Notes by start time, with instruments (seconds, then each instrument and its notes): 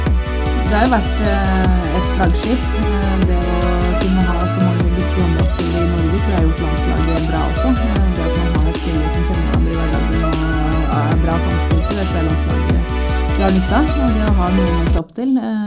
0.06 808-style bass B1, supersaw synth B3 D4 F#4 A4 D5, kick, closed hi-hat
0.26 808-style bass B1, supersaw synth B3 D4 F#4 A4 D5, closed hi-hat
0.46 808-style bass B1, supersaw synth B3 D4 F#4 A4 F#5, closed hi-hat
0.66 808-style bass B1, supersaw synth B3 D4 F#4 A4 E5, closed hi-hat
0.69 closed hi-hat
0.72 digital synth lead E5, closed hi-hat
0.85 808-style bass B1, supersaw synth B3 F#4 A4 F#5, snare, closed hi-hat
0.95 digital synth lead F#5
1.05 808-style bass B1, supersaw synth B3 D4 F#4 A4 E5, closed hi-hat
1.25 808-style bass B1, supersaw synth B3 D4 F#4 A4 D5, digital synth lead E5, closed hi-hat
1.45 808-style bass B1, supersaw synth B3 D4 F#4 A4 C#5, closed hi-hat
1.64 808-style bass B1, supersaw synth B3 D4 E4 G#4 D5, kick, closed hi-hat
1.84 808-style bass B1, supersaw synth B3 D4 E4 G#4 D5, closed hi-hat
1.94 digital synth lead B4
2.04 808-style bass B1, supersaw synth B3 D4 E4 G#4 F#5, closed hi-hat
2.23 808-style bass B1, supersaw synth B3 E4 G#4 E5, kick, closed hi-hat
2.27 closed hi-hat
2.30 digital synth lead G#4, closed hi-hat
2.43 808-style bass B1, supersaw synth B3 D4 E4 G#4 F#5, digital synth lead G#4, snare, closed hi-hat
2.53 snare
2.63 808-style bass B1, supersaw synth B3 D4 E4 G#4 E5, closed hi-hat
2.73 digital synth lead G#4
2.83 808-style bass B1, supersaw synth B3 D4 E4 G#4 D5, digital synth lead G#4, closed hi-hat
3.02 808-style bass B1, supersaw synth B3 D4 E4 G#4 C#5, closed hi-hat
3.22 808-style bass A1, supersaw synth A3 C#4 E4 G#4 C#5, kick, closed hi-hat
3.42 808-style bass A1, supersaw synth A3 C#4 E4 G#4 C#5, closed hi-hat
3.62 808-style bass A1, supersaw synth A3 C#4 E4 G#4 F#5, closed hi-hat
3.81 808-style bass A1, supersaw synth A3 C#4 E4 G#4 E5, closed hi-hat
3.85 closed hi-hat
3.88 digital synth lead E5, closed hi-hat
4.01 808-style bass A1, supersaw synth A3 C#4 E4 G#4 F#5, snare, closed hi-hat
4.11 digital synth lead F#5
4.21 808-style bass A1, supersaw synth A3 C#4 E4 G#4 E5, closed hi-hat
4.41 808-style bass A2, supersaw synth A3 C#4 E4 G#4 C#5, digital synth lead E5, closed hi-hat
4.60 808-style bass A2, supersaw synth A3 C#4 E4 G#4 B4, closed hi-hat
4.80 808-style bass D2, supersaw synth B3 D4 F#4 A4 D5, kick, closed hi-hat
5.00 808-style bass D2, supersaw synth B3 D4 F#4 A4 D5, closed hi-hat
5.20 808-style bass D2, supersaw synth B3 D4 F#4 A4 F#5, closed hi-hat
5.39 808-style bass D2, supersaw synth B3 D4 F#4 A4 E5, digital synth lead C#5, kick, closed hi-hat
5.43 closed hi-hat
5.46 digital synth lead E5, closed hi-hat
5.59 808-style bass D2, supersaw synth B3 D4 F#4 A4 F#5, snare, closed hi-hat
5.69 snare
5.79 808-style bass D2, supersaw synth B3 D4 F#4 A4 E5, closed hi-hat
5.98 808-style bass D2, supersaw synth B3 D4 F#4 A4 E5, closed hi-hat
6.08 808-style bass D2, supersaw synth B3 D4 F#4 A4 E5
6.18 808-style bass D2, supersaw synth B3 D4 F#4 A4 E5, closed hi-hat
6.38 808-style bass B1, supersaw synth B3 D4 F#4 A4 D5, kick, closed hi-hat
6.58 808-style bass B1, supersaw synth B3 D4 F#4 A4 D5, closed hi-hat
6.77 808-style bass B1, supersaw synth B3 D4 F#4 A4 F#5, closed hi-hat
6.97 808-style bass B1, supersaw synth B3 D4 F#4 A4 E5, closed hi-hat
7.00 closed hi-hat
7.04 digital synth lead E5, closed hi-hat
7.17 808-style bass B1, supersaw synth F#4 A4, snare, closed hi-hat
7.27 digital synth lead F#5
7.37 808-style bass B1, supersaw synth B3 D4 F#4 A4 E5, closed hi-hat
7.56 808-style bass B1, supersaw synth B3 D4 F#4 A4 D5, digital synth lead E5, closed hi-hat
7.76 808-style bass B1, supersaw synth B3 D4 F#4 A4 C#5, closed hi-hat
7.96 808-style bass B1, supersaw synth B3 D4 D5, kick, closed hi-hat
8.16 808-style bass B1, supersaw synth B3 D4 E4 G#4 D5, closed hi-hat
8.25 digital synth lead B4
8.35 808-style bass B1, supersaw synth B3 D4 E4 G#4 F#5, closed hi-hat
8.55 808-style bass B1, supersaw synth B3 D4 E4 G#4 E5, kick, closed hi-hat
8.58 closed hi-hat
8.62 digital synth lead G#4, closed hi-hat
8.75 808-style bass B1, supersaw synth B3 D4 E4 G#4 F#5, digital synth lead G#4, snare, closed hi-hat
8.85 snare
8.94 808-style bass B1, supersaw synth B3 D4 E4 G#4 E5, closed hi-hat
9.05 digital synth lead G#4
9.14 808-style bass B1, supersaw synth B3 D4 E4 G#4 D5, digital synth lead G#4, closed hi-hat
9.34 808-style bass B1, supersaw synth B3 D4 E4 G#4 C#5, closed hi-hat
9.54 808-style bass A1, supersaw synth A3 C#4 E4 G#4 C#5, kick, closed hi-hat
9.73 808-style bass A1, supersaw synth A3 C#4 E4 G#4 C#5, closed hi-hat
9.93 808-style bass A1, supersaw synth A3 C#4 E4 G#4 F#5, closed hi-hat
10.13 808-style bass A1, supersaw synth A3 C#4 E4 G#4 E5, closed hi-hat
10.16 closed hi-hat
10.20 digital synth lead E5, closed hi-hat
10.33 808-style bass A1, supersaw synth A3 C#4 E4 G#4 F#5, snare, closed hi-hat
10.43 digital synth lead F#5
10.52 808-style bass A1, supersaw synth A3 C#4 E4 G#4 E5, closed hi-hat
10.72 808-style bass A1, supersaw synth A3 C#4 E4 G#4 C#5, digital synth lead E5, closed hi-hat
10.92 808-style bass A2, supersaw synth A3 C#4 E4 G#4 B4, closed hi-hat
11.12 808-style bass D2, supersaw synth B3 D4 F#4 A4 D5, kick, closed hi-hat
11.31 808-style bass D2, supersaw synth B3 D4 F#4 A4 D5, closed hi-hat
11.51 808-style bass D2, supersaw synth B3 D4 F#4 A4 F#5, closed hi-hat
11.71 808-style bass D2, supersaw synth B3 F#4 A4 E5, digital synth lead C#5, kick, closed hi-hat
11.74 closed hi-hat
11.77 digital synth lead E5, closed hi-hat
11.91 808-style bass D2, supersaw synth B3 D4 F#4 A4 F#5, snare, closed hi-hat
12.01 snare
12.10 808-style bass D2, supersaw synth B3 D4 F#4 A4 E5, closed hi-hat
12.30 808-style bass D2, supersaw synth B3 D4 F#4 A4 D5, closed hi-hat
12.50 808-style bass D2, supersaw synth B3 D4 F#4 A4 B4, closed hi-hat
12.69 808-style bass B1, supersaw synth B3 D4 F#4 A4 D5, kick, closed hi-hat
12.89 808-style bass B1, supersaw synth B3 D4 F#4 A4 D5, closed hi-hat
13.09 808-style bass B1, supersaw synth B3 D4 F#4 A4 F#5, closed hi-hat
13.29 808-style bass B1, supersaw synth B3 D4 F#4 A4 E5, closed hi-hat
13.32 closed hi-hat
13.35 digital synth lead E5, closed hi-hat
13.48 808-style bass B1, supersaw synth B3 D4 F#4 A4 F#5, snare, closed hi-hat
13.58 digital synth lead F#5
13.68 808-style bass B1, supersaw synth B3 D4 F#4 A4 E5, closed hi-hat
13.88 808-style bass B1, supersaw synth B3 D4 F#4 A4 D5, digital synth lead E5, closed hi-hat
14.08 808-style bass B1, supersaw synth B3 D4 F#4 A4 C#5, closed hi-hat
14.27 808-style bass B1, supersaw synth B3 D4 E4 G#4 D5, kick, closed hi-hat
14.47 808-style bass B1, supersaw synth B3 D4 E4 G#4 D5, closed hi-hat
14.57 digital synth lead B4
14.67 808-style bass B1, supersaw synth B3 D4 E4 G#4 F#5, closed hi-hat
14.87 808-style bass B1, supersaw synth B3 D4 E4 G#4 E5, kick, closed hi-hat
14.90 closed hi-hat
14.93 closed hi-hat